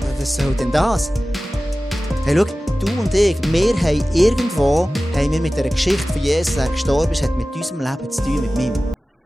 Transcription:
0.02 0.38 A#1 loud
0.02 0.38 D4 medium
0.02 0.37 D5 medium
0.02 kick loud
0.02 closed hi-hat medium
0.21 closed hi-hat medium
0.39 0.76 G1 loud
0.39 0.56 A#3 medium
0.39 0.55 A#4 medium
0.39 kick loud
0.39 snare loud
0.39 closed hi-hat medium
0.49 kick loud
0.59 0.75 C4 medium
0.59 0.75 C5 loud
0.59 closed hi-hat medium
0.77 0.96 G1 loud
0.77 0.94 A#3 medium
0.77 0.93 A#4 medium
0.77 kick medium
0.77 closed hi-hat medium
0.96 1.15 G1 loud
0.96 1.13 D4 medium
0.96 1.12 D5 medium
0.96 kick loud
0.96 closed hi-hat medium
1.15 1.34 G1 loud
1.15 1.51 A#3 medium
1.15 1.51 A#4 medium
1.15 kick loud
1.15 closed hi-hat medium
1.34 snare loud
1.34 closed hi-hat medium
1.44 snare medium
1.53 1.90 G1 loud
1.53 1.90 D4 medium
1.53 1.89 D5 medium
1.53 kick medium
1.53 closed hi-hat medium
1.72 closed hi-hat medium
1.91 2.10 G1 loud
1.91 2.08 A3 medium
1.91 2.07 A4 medium
1.91 snare loud
1.91 closed hi-hat medium
1.91 open hi-hat medium
1.98 closed hi-hat medium
2.04 closed hi-hat medium
2.10 2.47 D#2 loud
2.10 2.27 C4 medium
2.10 2.26 C5 loud
2.10 kick loud
2.10 closed hi-hat medium
2.17 closed hi-hat soft
2.23 closed hi-hat soft
2.29 2.46 A#3 medium
2.29 2.45 A#4 medium
2.29 closed hi-hat medium
2.48 2.65 D4 medium
2.48 2.64 D5 medium
2.48 closed hi-hat medium
2.67 3.04 G2 loud
2.67 3.04 C4 medium
2.67 3.03 C5 medium
2.67 kick loud
2.67 closed hi-hat medium
2.86 snare loud
2.86 closed hi-hat medium
3.05 3.42 D#2 loud
3.05 3.42 D#4 medium
3.05 3.41 D#5 medium
3.05 kick medium
3.05 closed hi-hat medium
3.25 closed hi-hat medium
3.43 3.62 A#2 loud
3.43 3.60 A#3 medium
3.43 3.59 A#4 medium
3.43 kick loud
3.43 snare loud
3.43 closed hi-hat medium
3.53 kick loud
3.62 3.78 C4 medium
3.62 3.78 C5 loud
3.62 closed hi-hat medium
3.81 4.00 D#2 loud
3.81 3.98 A#3 medium
3.81 3.97 A#4 medium
3.81 kick medium
3.81 closed hi-hat medium
4.00 4.18 D#2 loud
4.00 4.16 D4 medium
4.00 4.16 D5 medium
4.00 kick loud
4.00 closed hi-hat medium
4.19 4.37 D#2 loud
4.19 4.55 C4 medium
4.19 4.55 C5 medium
4.19 kick loud
4.19 closed hi-hat medium
4.38 snare loud
4.38 closed hi-hat medium
4.57 4.87 D#2 loud
4.57 4.93 D#4 medium
4.57 4.93 D#5 medium
4.57 kick medium
4.57 closed hi-hat medium
4.76 closed hi-hat medium
4.86 4.95 D#3 loud
4.95 5.13 D#2 loud
4.95 5.12 A#3 medium
4.95 5.11 A#4 medium
4.95 snare loud
4.95 open hi-hat medium
5.14 5.69 C2 loud
5.14 5.30 C4 medium
5.14 5.30 C5 loud
5.14 kick loud
5.14 closed hi-hat medium
5.33 5.49 A#3 medium
5.33 5.49 A#4 medium
5.33 closed hi-hat medium
5.52 5.68 D4 medium
5.52 5.68 D5 medium
5.52 closed hi-hat medium
5.71 6.08 C2 loud
5.71 6.07 C4 medium
5.71 6.07 C5 medium
5.71 kick loud
5.71 closed hi-hat medium
5.90 snare loud
5.90 closed hi-hat medium
6.09 6.46 D#2 loud
6.09 6.45 D#4 medium
6.09 6.45 D#5 medium
6.09 kick medium
6.09 closed hi-hat medium
6.28 closed hi-hat medium
6.47 6.56 C2 loud
6.47 6.63 A#3 medium
6.47 6.63 A#4 medium
6.47 kick loud
6.47 snare loud
6.47 closed hi-hat medium
6.57 6.84 C2 loud
6.57 kick loud
6.66 6.83 C4 medium
6.66 6.82 C5 loud
6.66 closed hi-hat medium
6.85 7.03 C2 loud
6.85 7.01 A#3 medium
6.85 7.01 A#4 medium
6.85 kick medium
6.85 closed hi-hat medium
7.04 7.22 C2 loud
7.04 7.20 D4 medium
7.04 7.20 D5 medium
7.04 kick loud
7.04 closed hi-hat medium
7.23 7.41 C2 loud
7.23 7.59 C4 medium
7.23 7.59 C5 medium
7.23 kick loud
7.23 closed hi-hat medium
7.61 7.97 D#4 medium
7.61 7.97 D#5 medium
7.99 8.15 A#3 medium
7.99 8.15 A#4 medium
8.18 8.54 G1 loud
8.18 8.94 G3 medium
8.18 8.34 C4 medium
8.18 8.34 C5 loud
8.18 kick loud
8.18 closed hi-hat medium
8.18 crash loud
8.18 impact medium
8.37 8.94 A3 medium
8.37 8.53 A#3 medium
8.37 8.53 A#4 medium
8.37 closed hi-hat medium
8.56 8.94 A#3 medium
8.56 8.72 D4 medium
8.56 8.72 D5 medium
8.56 closed hi-hat medium
8.75 8.94 A#1 loud
8.75 8.94 A#3 medium
8.75 8.94 D4 medium
8.75 8.94 A#4 medium
8.75 kick loud
8.75 closed hi-hat medium

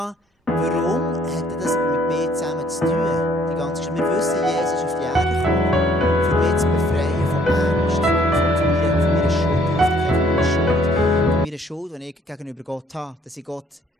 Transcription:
0.47 2.78 E2 soft
0.47 2.78 E3 soft
0.47 1.31 B3 medium
0.47 1.31 D4 soft
0.47 1.31 E4 soft
0.47 1.32 G#4 medium
1.65 2.48 B3 medium
1.65 2.48 D4 medium
1.65 2.48 E4 medium
1.65 2.49 B4 medium
2.81 5.11 E2 medium
2.81 5.11 E3 medium
2.81 3.64 B3 medium
2.81 3.65 D4 medium
2.81 3.65 E4 medium
2.81 3.65 B4 medium
3.98 4.81 B3 medium
3.98 4.81 D4 medium
3.98 4.82 E4 medium
3.98 4.82 G#4 medium
4.28 4.42 E5 soft
4.43 4.56 F#5 medium
4.58 5.12 G#5 medium
5.15 5.39 E1 loud
5.15 9.77 D3 medium
5.15 11.45 E3 medium
5.15 7.46 B3 medium
5.15 11.45 E4 medium
5.15 5.43 F#4 medium
5.15 5.45 F#5 loud
5.44 5.68 E1 medium
5.44 5.83 F#3 soft
5.44 5.84 G#3 soft
5.44 5.84 D4 soft
5.44 5.73 E4 medium
5.44 5.71 E5 medium
5.73 5.97 E1 loud
5.73 6.01 C#4 medium
5.73 6.03 C#5 medium
6.01 6.27 E1 medium
6.01 6.09 B3 medium
6.01 6.08 B4 medium
6.31 6.56 E1 medium
6.31 7.16 G#3 medium
6.31 7.15 G#4 medium
6.61 6.85 E2 medium
6.90 7.14 E1 medium
7.19 7.43 F#1 medium
7.46 7.72 E1 medium
7.46 8.31 F#3 soft
7.46 8.31 G#3 soft
7.46 8.03 B3 medium
7.46 9.78 D4 medium
7.46 8.32 D4 medium
7.46 8.01 B4 medium
7.77 8.01 E1 medium
8.03 8.30 E1 medium
8.03 8.34 E4 medium
8.03 8.35 E5 loud
8.32 8.60 E1 medium
8.32 8.60 D5 loud
8.36 8.63 D4 medium
8.61 8.89 E1 medium
8.61 8.92 D4 medium
8.61 9.46 D5 medium
8.93 9.18 E2 medium
8.93 9.19 F#3 soft
8.93 9.20 G#3 soft
8.93 9.20 D4 medium
9.23 9.47 E1 medium
9.52 9.76 F#1 medium
9.79 10.05 E1 loud
9.79 11.45 C#3 medium
9.79 10.08 F#4 medium
9.79 10.10 F#5 loud
10.09 10.34 E1 medium
10.09 10.93 G#3 soft
10.09 10.68 B3 soft
10.09 10.39 C#4 soft
10.09 10.38 E4 medium
10.09 10.37 E5 medium
10.38 10.63 E1 medium
10.38 10.67 C#4 medium
10.38 10.66 C#5 medium
10.67 10.92 E1 medium
10.67 10.96 B3 medium
10.67 10.98 B4 medium
10.96 11.21 E1 medium
10.96 11.25 G#3 medium
10.96 11.45 G#4 medium
11.26 11.45 E2 medium
11.26 11.45 G#3 soft
11.26 11.45 B3 soft
11.26 11.45 C#4 medium

